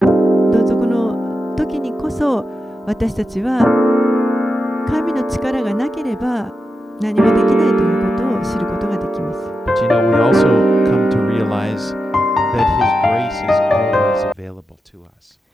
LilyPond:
\new Staff \with { instrumentName = "Grand piano" } { \time 4/4 \key f \mixolydian \tempo 4 = 67 << { r1 | r1 | r2 r8. c''16 <f' d''>16 <d' bes'>8 r16 | r4. c'''16 bes''16 a''16 g''16 f''8 ees''16 d''16 c''8 | } \\ { <g c' ees' f' a'>1 | <bes c' d' f' a'>1 | <g bes d' f' a'>2.~ <g bes d' f' a'>8 <g c' d' ees' bes'>8~ | <g c' d' ees' bes'>2.~ <g c' d' ees' bes'>8 r8 | } >> }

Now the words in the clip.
どん底の時にこそ私たちは神の力がなければ何もできないということを知ることができます。But you know, we also come to realize that His grace is always available to us.